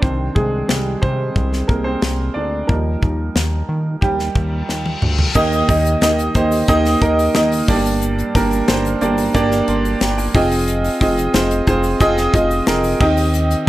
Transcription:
0.02 C2 D#3 C4 D4 C5, kick
0.35 C2 G#3 G#4, kick
0.68 C2 G3 G4, snare
1.02 C3 C4 C5, kick
1.36 C2, kick
1.53 snare
1.68 C2 A#3 A#4, kick
1.84 C4 C5
2.02 C2, snare
2.34 D2 D4 D5
2.67 D#2 F3 G3 A#3 D#4 A#4, kick
3.03 D#2, kick
3.35 D#2, snare
3.69 D#3
4.01 D#2 G3 G4, kick, reverse cymbal
4.19 snare
4.35 D#2, kick
4.69 D#2, snare
4.86 high tom
5.02 D2, mid tom
5.19 floor tom
5.35 D#2 D#3 A#3 D#4 G4 D#5, kick, crash, shaker
5.52 open hi-hat, shaker
5.69 D#2 A#3 D#4 G4 D#5, kick, hi-hat pedal, open hi-hat, shaker
5.85 hi-hat pedal, open hi-hat, shaker
6.02 D#2 A#3 D#4 G4 D#5, snare, hi-hat pedal, open hi-hat, shaker
6.18 hi-hat pedal, open hi-hat, shaker
6.35 D#2 A#3 D#4 G4 C5, kick, hi-hat pedal, open hi-hat, shaker
6.52 hi-hat pedal, open hi-hat, shaker
6.68 D#2 A#3 D#4 G4 D#5, kick, hi-hat pedal, open hi-hat, shaker
6.85 snare, hi-hat pedal, open hi-hat, shaker
7.02 D#2 A#3 D#4 G4 A#4, kick, hi-hat pedal, open hi-hat
7.19 hi-hat pedal, open hi-hat, shaker
7.35 D#2 A#3 D#4 G4 D#5, snare, hi-hat pedal, open hi-hat, shaker
7.52 hi-hat pedal, open hi-hat, shaker
7.68 G1 G2 A#3 D4 G4 D5, kick, hi-hat pedal, open hi-hat
7.85 hi-hat pedal, open hi-hat, shaker
8.02 hi-hat pedal, open hi-hat, shaker
8.18 hi-hat pedal, shaker
8.35 G1 A#3 D4 G4 A#4, kick, hi-hat pedal, open hi-hat, shaker
8.51 open hi-hat, shaker
8.68 G1 A#3 D4 G4 C5, snare, hi-hat pedal, open hi-hat, shaker
8.85 hi-hat pedal, open hi-hat, shaker
9.01 G1 A#3 D4 G4 D5, hi-hat pedal, open hi-hat, shaker
9.18 hi-hat pedal, open hi-hat, shaker
9.34 G1 A#3 D4 G4 D5, kick, hi-hat pedal, open hi-hat, shaker
9.51 snare, hi-hat pedal, shaker
9.68 G1 C6, hi-hat pedal, open hi-hat
9.85 open hi-hat, shaker
10.01 G1 G5 A#5, snare, hi-hat pedal, open hi-hat, shaker
10.18 G5, hi-hat pedal, open hi-hat, shaker
10.34 F1 C4 F4 G#4 D#5, kick, hi-hat pedal, open hi-hat
10.51 hi-hat pedal, open hi-hat, shaker
10.68 hi-hat pedal, open hi-hat, shaker
10.84 hi-hat pedal, open hi-hat, shaker
11.01 F1 C4 F4 G#4 D#5, kick, hi-hat pedal, open hi-hat, shaker
11.17 hi-hat pedal, open hi-hat, shaker
11.34 F1 C4 F4 G#4 C5, snare, hi-hat pedal, open hi-hat, shaker
11.51 hi-hat pedal, shaker
11.67 F1 C4 F4 G#4 C5, kick, hi-hat pedal, open hi-hat, shaker
11.83 open hi-hat, shaker
12.00 F1 C4 F4 G#4 D#5, kick, hi-hat pedal, open hi-hat, shaker
12.17 snare, hi-hat pedal, shaker
12.34 F1 C4 F4 G#4 D#5, kick, hi-hat pedal, open hi-hat
12.51 open hi-hat, shaker
12.67 F1 C4 F4 G#4 A#4, snare, hi-hat pedal, open hi-hat, shaker
12.84 hi-hat pedal, open hi-hat, shaker
13.00 D#2 D#3 C4 D#4 G4 D#5, kick, crash
13.17 hi-hat pedal, open hi-hat, shaker
13.34 hi-hat pedal, open hi-hat, shaker
13.51 hi-hat pedal, shaker

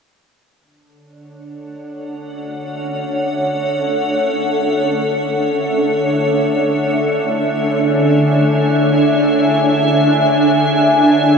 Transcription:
0.60 D3 D4
0.69 A4
0.78 C#5
1.05 F#5
2.00 E5
6.66 G#5
11.20 G#6

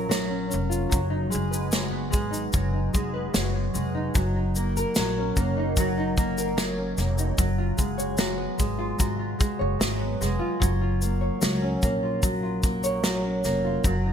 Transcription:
Already playing: A#1 C#4 F4 A#4
0.09 F#3, snare, shaker
0.29 C#4
0.50 F1 C#4, shaker
0.70 F4, shaker
0.89 F#1 F#3, kick, shaker
1.10 D#4
1.30 G#3, shaker
1.34 F#1
1.51 B4, shaker
1.71 F#3, snare, shaker
1.91 B3
2.11 G#1 G#3, kick, shaker
2.31 D#4, shaker
2.53 F#1 F#3, kick, shaker
2.73 D#4
2.93 F1 G#3, kick, shaker
3.14 B4
3.34 F#1 F#3, snare, shaker
3.54 B3
3.74 F1 G#3, shaker
3.95 D#4
4.14 F#1 F#3, kick, shaker
4.36 D#4
4.55 A#3, shaker
4.77 A#4, shaker
4.95 A#1 F#3, snare, shaker
5.18 C#4
5.37 F#1 A#3, kick, shaker
5.57 D#4
5.77 F#3, kick, shaker
5.98 D#4
6.17 A#3, kick, shaker
6.38 A#4, shaker
6.57 F#3, snare, shaker
6.77 C#4
6.97 F1 A#3, snare, shaker
7.18 D#4, shaker
7.38 F#1 F#3, kick, shaker
7.58 F4
7.77 F#1 G#3, kick, shaker
7.98 C#5, shaker
8.18 F#3, snare, shaker
8.38 B3
8.58 G#1 G#3, kick, shaker
8.79 F4
8.98 G#1 F#3, kick, shaker
9.19 F4
9.39 G#3, muted upright bass stroke, kick, shaker
9.59 F#1 C#5
9.79 G#1 F#3, snare, shaker
10.00 B3
10.21 F1 G#3, snare, shaker
10.39 F4
10.60 F#1 F#3, kick, shaker
10.82 F4
11.02 A#3, shaker
11.21 C#5
11.41 C#2 F#3, snare, shaker
11.62 C#4
11.82 A#1 A#3, kick, shaker
12.03 F4
12.23 F#3, kick, shaker
12.43 F4
12.63 A#3, kick, shaker
12.84 C#5, shaker
13.03 F#3, snare, shaker
13.23 C#4
13.44 F1 A#3, snare, shaker
13.65 F4
13.84 F#1 F#3, kick, shaker
14.06 D#4

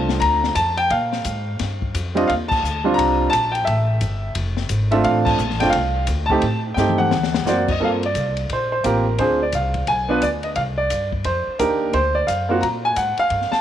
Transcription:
Already playing: C2 A3 C4 D4 F4
0.09 snare
0.20 D2 A#5, kick, ride
0.44 snare
0.55 F2 A5, kick, hi-hat pedal, ride
0.77 G5, ride
0.90 A#2 F5, kick, ride
1.13 snare
1.25 G#2, kick, hi-hat pedal, ride
1.59 G2, kick, snare, ride
1.82 kick
1.94 F2, kick, hi-hat pedal, ride
2.15 G3 C4 D4 F4 D#5, ride
2.28 D#2 F5, kick, ride
2.48 A5, kick, crash
2.63 D2, hi-hat pedal
2.84 G3 C4 D4 F4
2.94 A#5
2.98 C2, kick, ride
3.30 A#1 A5, kick, hi-hat pedal, ride
3.52 G5, ride
3.65 A1 E5, kick, ride
4.01 G1, kick, hi-hat pedal, ride
4.35 F1, kick, ride
4.57 snare
4.69 G#1, kick, hi-hat pedal, ride
4.91 A3 C4 D4 F4 E5, ride
5.04 A1 F5, kick, ride
5.25 A5, kick, crash
5.38 A#1, hi-hat pedal
5.50 A1, snare
5.60 F1 A3 C4 D4 F4 G5, snare, ride
5.70 C2 F5, kick, ride
6.07 D2, kick, hi-hat pedal, ride
6.26 A3 A5, kick
6.30 C4 D#4 G4
6.42 A2, kick, ride
6.74 G2 A3 C4 G5, snare, hi-hat pedal
6.78 D#4 G4
6.89 mid tom
6.98 F#5, mid tom
7.11 D2, snare
7.23 snare
7.34 snare
7.45 F#2 A#3 C4 F#4 C5 D5, snare, hi-hat pedal
7.68 D#5, kick, crash
7.80 G2 A#3 C4 F4 A4
7.84 F5
8.03 D5, ride
8.15 C2, kick, hi-hat pedal, ride
8.37 ride
8.50 A#1 C5, kick, ride
8.72 C5
8.84 A1 A#3 C4 F4 G4 A#4, kick, hi-hat pedal, ride
9.18 D2 C4 D4 F4 G#4 C5, kick, ride
9.43 D5
9.52 C2 F5, kick, hi-hat pedal, ride
9.74 kick, ride
9.87 B1 G#5, kick, ride
10.08 B3 D4 F4 B4
10.22 D2 D5, kick, hi-hat pedal, ride
10.43 D#5, ride
10.56 C2 F5, kick, ride
10.78 D5
10.90 G2, kick, hi-hat pedal, ride
11.12 kick
11.24 F2 C5, kick, ride
11.47 muted upright bass stroke
11.59 D#2 A#3 D4 D#4 G4 A#4, kick, hi-hat pedal, ride
11.93 D2 C5, kick, ride
12.15 D5
12.27 F#2 F5, kick, hi-hat pedal, ride
12.49 A#3 C4 F4 F#4
12.61 A#2 A#5, kick, ride
12.85 G#5
12.96 G#2 F#5, kick, hi-hat pedal, ride
13.17 F5, muted upright bass stroke, ride
13.30 G2, kick, ride
13.41 snare
13.52 A5, muted upright bass stroke, snare

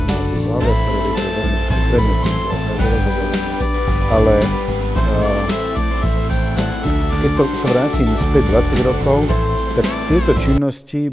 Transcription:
Already playing: B4
0.08 F#1 D3 A3 D4 F#4 A4 D5 F#5, snare, ride, tambourine
0.35 A1, ride, tambourine
0.60 A1 A2 E3 A3 C4 E4 A4 C5 B5, kick, tambourine, crash
0.76 tambourine
0.88 A3 C4 E4 C5, ride, tambourine
1.01 C4 E4 C5, snare, tambourine
1.14 A2 E3 A3 C4 E4 A4 C5 A5, snare, ride, tambourine
1.43 A3 C4 E4 A4, muted overdriven electric guitar stroke, kick, ride, tambourine
1.57 C4 E4 C5
1.70 A1 A3 C4 E4 A4 C5 A5, kick, ride
1.83 C4 E4 C5, tambourine
1.97 A3 C4 E4 A4 C5 B5, kick, ride, tambourine
2.11 tambourine
2.23 A1 A2 E3 A3 C4 E4 A4 C5 C6, snare, ride, tambourine
2.37 C4 E4 C5
2.51 A1 A3 C4 E4 C5 A5, ride, tambourine
2.65 C4 E4 C5, tambourine
2.77 G1 G3 B3 D4 G4 B4 G5, kick, ride, tambourine
2.93 tambourine
3.05 G3 B3 D4 B4, ride, tambourine
3.18 B3 D4 B4, tambourine
3.32 G3 B3 D4 G4 B4, snare, ride, tambourine
3.36 B4
3.59 D4 G4 B4 D5, muted overdriven electric guitar stroke, kick, ride, tambourine
3.74 B3 D4 B4
3.87 G1 G3 B3 D4 G4 B4, kick, ride
4.00 B3 D4 B4, tambourine
4.13 G3 D4 G4 B4, kick, ride, tambourine
4.17 B3 B4
4.28 tambourine
4.41 G1 G3 B3 D4 G4 B4, snare, ride, tambourine
4.45 B3 B4
4.55 B3 D4 B4, tambourine
4.68 G#1 G3 B3 D4 B4, ride, tambourine
4.81 B3 D4 B4, tambourine
4.94 A1 A2 E3 A3 C4 E4 A4 C5, kick, crash, tambourine
4.98 C5
5.09 tambourine
5.22 A3 C4 E4 C5 D5, ride, tambourine
5.35 C4 E4 C5, snare, tambourine
5.48 A2 E3 A3 C4 E4 A4 C5 E5, snare, ride, tambourine
5.53 C5
5.75 A3 C4 E4 A4 D5, muted overdriven electric guitar stroke, kick, ride, tambourine
5.91 C4 E4 C5
6.01 A1 A3 C4 E4 A4 C5 E5, kick, ride
6.17 C4 E4 C5, tambourine
6.28 A3 C4 E4 A4 G5, kick, ride, tambourine
6.32 C4 E4 C5
6.44 tambourine
6.56 A1 A2 E3 A3 C4 E4 A4 D5 F#5, snare, ride, tambourine
6.60 E4 C5
6.71 C4 E4 C5, tambourine
6.82 D2 D3 A3 D4 F#4 A4 E5, kick, ride, tambourine
6.86 D4 F#4 A4 D5
7.00 D4 F#4 A4
7.12 D2 D3 D4 F#4 A4 D5, ride, tambourine
7.24 tambourine
7.38 D3 D4 F#4 C5, ride, tambourine
7.42 A4
7.52 F#4 A4, snare, tambourine
7.57 D4
7.65 D3 A3 D4 F#4 A4 D5, snare, ride, tambourine
7.69 D4 F#4 A4
7.80 tambourine
7.92 D4 F#4 A4 E5, muted overdriven electric guitar stroke, kick, ride, tambourine
8.06 D4 F#4 A4, tambourine
8.20 D2 A3 D4 F#4 A4 D5, kick, ride, tambourine
8.33 D4 F#4 A4, tambourine
8.46 E1 D3 D4 F#4 A4, kick, ride, tambourine
8.73 F#1 D3 A3 D4 F#4 A4 D5, snare, ride, tambourine
8.87 D4 F#4 A4, tambourine
9.01 A1 D3 D4 F#4 A4, ride, tambourine
9.14 D4 F#4 A4, tambourine
9.27 A1 A2 E3 A3 C4 E4 A4 C5, kick, ride
9.54 A3 C4 E4 C5, ride
9.67 C4 E4 C5, snare
9.81 A2 E3 A3 C4 E4 A4 C5 D5, snare, ride
10.08 A3 C4 E4 A4, muted overdriven electric guitar stroke, kick, ride
10.21 C4 E4 C5
10.36 A1 A3 C4 E4 A4 D5 E5, kick, ride
10.49 C4 E4 C5

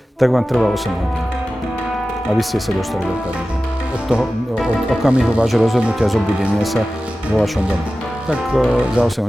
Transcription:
0.17 E4
0.24 D4
0.54 A1 E3 E4, high bongo, high conga, high timbale
0.70 G3 G4, high conga
0.85 C4, high bongo, high conga, high timbale, claves
1.00 C2 B3 E4 E5, high conga
1.16 high bongo, high conga, high timbale
1.31 C4 C5, high conga, high timbale, claves
1.47 A1 A3, high bongo, low bongo, high conga
1.62 E3 B3 E4, high conga, high timbale
1.78 high bongo, high conga, high timbale, claves
1.93 G3 G4, high bongo, high conga
2.09 high bongo, high conga, high timbale
2.24 E1 B3 B4, high bongo, high conga, high timbale, claves
2.40 high bongo, high conga
2.56 G#1 E3 E4, high bongo, high conga, high timbale
2.71 A1 D4, high bongo, low bongo, high conga, high timbale, claves
2.87 G3 G4, high conga
3.02 E3 E4, high bongo, high conga, high timbale, long guiro
3.18 G3 G4, high conga
3.33 C4, high bongo, high conga, high timbale, short guiro, claves
3.49 C2 E4 E5, high conga, short guiro
3.64 high bongo, high conga, high timbale, long guiro
3.80 C4 C5, high conga, high timbale, claves
3.95 A1 D4, high bongo, low bongo, high conga, short guiro
4.11 E3 E4, high conga, high timbale, short guiro
4.57 A1 E4 G4 A4, low bongo, high conga, high timbale, long guiro, claves
4.73 A1 E4 G4 A4, low bongo, high conga, high timbale, long guiro, claves
4.88 E2 D4 E4 G#4, low bongo, high conga, high timbale, long guiro, claves
5.20 E2 D4 E4 G#4, low bongo, high conga, high timbale, long guiro, claves
5.51 E3 B3 E4 E5, high bongo, high conga, high timbale, long guiro
5.68 high conga
5.82 G3 C4 G4 A4, high bongo, high conga, high timbale, short guiro, claves
5.98 E2, high conga, short guiro
6.13 E3 A3 E4 E5, high bongo, high conga, high timbale, long guiro
6.29 G3 G4 A4, high conga, high timbale, claves
6.45 E2, high bongo, low bongo, high conga, low timbale, short guiro
6.61 E3 G3 E4 E5, high conga, high timbale, short guiro
6.76 high bongo, high conga, high timbale, long guiro, claves
6.92 G3 G4 A#4, high bongo, high conga
7.07 high bongo, high conga, high timbale, short guiro
7.22 D#2 D#3 D#4 D#5, high bongo, high conga, high timbale, short guiro, claves
7.39 high bongo, high conga, long guiro
7.54 D#2 G3 G4 A#4, high bongo, high conga, high timbale
7.70 D2, high bongo, low bongo, high conga, high timbale, low timbale, short guiro, claves
7.86 F3 F4 A4, high conga, short guiro
8.01 D3 B3 D4 D5, high bongo, high conga, high timbale, long guiro
8.18 high conga
8.32 F3 C4 F4 A4, high bongo, high conga, high timbale, short guiro, claves
8.48 A1, high conga, short guiro
8.64 D3 A3 D4 D5, high bongo, high conga, high timbale, long guiro
8.79 F3 F4 A4, high conga, high timbale, claves
8.95 G1, high bongo, low bongo, high conga, short guiro

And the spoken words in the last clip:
tak vám trvá 8 hodín. Aby ste sa dostali do Paríža. Od, toho, od okamihu vášho rozhodnutia zobudenia sa vo vašom dome. Tak uh, za 8